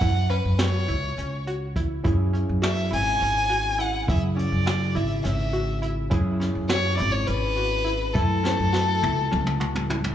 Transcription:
Already playing: violin F#5
0.01 upright bass F#2, synth arpeggio sound E4, kick, closed hi-hat
0.30 synth arpeggio sound C#4, violin B4, closed hi-hat
0.45 upright bass F#2
0.59 synth arpeggio sound F#4, violin C#5, snare, closed hi-hat
0.88 upright bass C#2, synth arpeggio sound E4, closed hi-hat
1.17 upright bass C#2, synth arpeggio sound C#4, closed hi-hat
1.47 synth arpeggio sound F#4, closed hi-hat
1.76 synth arpeggio sound E4, kick, closed hi-hat
2.04 upright bass F#2, tine electric piano C#4 E4 G#4, synth arpeggio sound E4, kick, closed hi-hat
2.33 synth arpeggio sound C#4, closed hi-hat
2.49 upright bass F#2
2.62 synth arpeggio sound F#4, violin E5, snare, closed hi-hat
2.91 upright bass G#1, synth arpeggio sound E4, violin G#5, closed hi-hat
3.20 upright bass G#1, synth arpeggio sound C#4, closed hi-hat
3.50 synth arpeggio sound F#4, closed hi-hat
3.78 synth arpeggio sound E4, violin F#5, closed hi-hat
4.07 upright bass F#2, tine electric piano C#3 E4 G#4, synth arpeggio sound E4, violin E5, kick, closed hi-hat
4.37 synth arpeggio sound C#4, violin D5, closed hi-hat
4.52 upright bass F#2
4.66 synth arpeggio sound F#4, snare, closed hi-hat
4.95 upright bass G#1, synth arpeggio sound E4, violin E5, closed hi-hat
5.24 upright bass G#1, synth arpeggio sound C#4, violin E5, snare, closed hi-hat
5.53 synth arpeggio sound F#4, closed hi-hat
5.82 synth arpeggio sound E4, closed hi-hat
6.10 upright bass F#2, tine electric piano C#4 E4 G#4, synth arpeggio sound E4, kick, closed hi-hat
6.40 synth arpeggio sound C#4, snare, closed hi-hat
6.55 upright bass F#2
6.69 synth arpeggio sound F#4, violin C#5, snare, closed hi-hat
6.98 upright bass G#1, synth arpeggio sound E4, violin D5, closed hi-hat
7.12 violin C#5
7.27 upright bass G#1, synth arpeggio sound C#4, violin B4, closed hi-hat
7.56 synth arpeggio sound F#4, closed hi-hat
7.85 synth arpeggio sound E4, closed hi-hat
8.14 upright bass F#2, tine electric piano A3 E4 A4, synth arpeggio sound E4, violin A4, kick, closed hi-hat
8.44 synth arpeggio sound C#4, snare
8.59 upright bass F#2
8.73 synth arpeggio sound F#4, snare
9.03 upright bass C#2, synth arpeggio sound E4, high tom
9.31 upright bass C#2, synth arpeggio sound C#4, mid tom
9.46 mid tom
9.60 synth arpeggio sound F#4, mid tom
9.75 floor tom
9.90 synth arpeggio sound E4, floor tom
10.04 floor tom

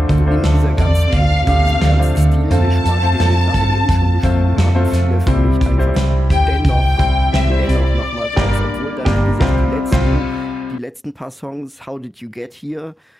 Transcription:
Already playing: grand piano D3 A3 D4 F4 C5
0.08 fingered electric bass D2, clean electric guitar C4 D4 A4, kick, closed hi-hat
0.26 grand piano A3 D4 F4 C5
0.42 fingered electric bass D2, clean electric guitar F3 C4 D4 A4, snare, closed hi-hat
0.77 fingered electric bass E2, clean electric guitar C4 D4 A4, violin section D5, kick, closed hi-hat
1.13 fingered electric bass D2, violin section F5, kick, closed hi-hat
1.47 fingered electric bass D2, grand piano A3 D4 F4 G4, violin section F5, kick, closed hi-hat
1.81 fingered electric bass D2, clean electric guitar F3 C4 D4 A4, snare, closed hi-hat
1.98 grand piano A3 D4 F4 C5
2.15 fingered electric bass D2, clean electric guitar C4 D4 A4, closed hi-hat
2.50 fingered electric bass F2, clean electric guitar F3 C4 F4 A4, grand piano A3 C4 F4 C5, violin section A5, closed hi-hat
2.84 fingered electric bass F2, clean electric guitar C4 F4 A4, closed hi-hat
3.02 grand piano A3 C4 F4 C5
3.19 fingered electric bass F2, clean electric guitar F3 C4 F4 A4, snare, closed hi-hat
3.54 fingered electric bass G2, clean electric guitar C4 F4 A4, kick, closed hi-hat
3.89 fingered electric bass F2, kick, closed hi-hat
4.23 fingered electric bass F2, grand piano A3 C4 F4 C5, kick, closed hi-hat
4.57 fingered electric bass F2, clean electric guitar F3 C4 F4 A4, snare, closed hi-hat
4.74 grand piano A3 C4 F4 C5
4.91 fingered electric bass F2, clean electric guitar C4 F4 A4, snare, closed hi-hat
5.26 fingered electric bass C2, clean electric guitar C3 G3 C4 E4 G4, grand piano C3 G3 C4 E4 C5, kick, closed hi-hat
5.60 fingered electric bass C2, clean electric guitar C4 E4 G4, kick, closed hi-hat
5.78 grand piano G3 C4 E4 C5
5.95 fingered electric bass C2, clean electric guitar G3 C4 E4 G4, snare, closed hi-hat
6.29 fingered electric bass D2, clean electric guitar C4 E4 G4, violin section G5, kick, closed hi-hat
6.65 fingered electric bass C2, violin section G5, kick, closed hi-hat
6.98 fingered electric bass C2, grand piano G3 C4 E4 C5, kick, closed hi-hat
7.33 fingered electric bass C2, clean electric guitar G3 C4 E4 G4, violin section E5, snare, closed hi-hat
7.50 grand piano G3 C4 E4 C5
7.67 fingered electric bass C2, clean electric guitar C4 E4 G4, violin section D5, closed hi-hat
8.37 fingered electric bass G1, grand piano G3 A#3 D4 A#4, clean electric guitar G3 A#3 D4 G4, kick, snare, crash
9.05 fingered electric bass G1, grand piano G3 A#3 D4 A#4, clean electric guitar G3 A#3 D4 G4, kick, snare
9.40 fingered electric bass C2, clean electric guitar C3 F3 C4 F4 G4, grand piano C3 G3 C4 F4 C5, kick, snare
9.92 fingered electric bass C2, clean electric guitar F3 C4 F4 G4, grand piano G3 C4 F4 C5, kick, snare, crash

